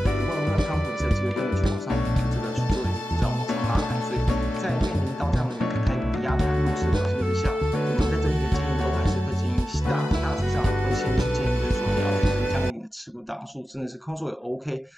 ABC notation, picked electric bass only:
X:1
M:4/4
L:1/16
Q:"Swing 16ths" 1/4=113
K:D
V:1 name="Picked electric bass" clef=bass
G,,,2 z G,, z E,, z D,, G,,2 z F,, G,, z B,,, ^A,,, | B,,,2 z B,, z F,, z E,, B,,2 z A,, z B,, z B,,, | B,,,2 z B,, z F,, z E,, B,, z B,, A,, B,, B,,, z C,, | D,,3 E,, F,,2 F,,2 z D,, D,2 D,,2 C,,2 |
D,,3 E,, F,,2 F,,2 z D,, D,2 D,,2 F,,,2 | G,,,3 A,,, B,,,2 B,,,2 z G,,, G,,2 G,,,2 F,,,2 |]